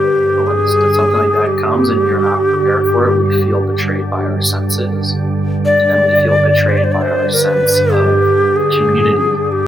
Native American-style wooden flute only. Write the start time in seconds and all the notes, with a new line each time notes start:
Already playing: G4
0.47 G#4
1.47 G4
5.65 D5
6.69 C5
6.78 D5
6.84 C5
6.92 D5
7.02 C5
7.33 B4
7.94 G4
8.56 G#4
9.52 G4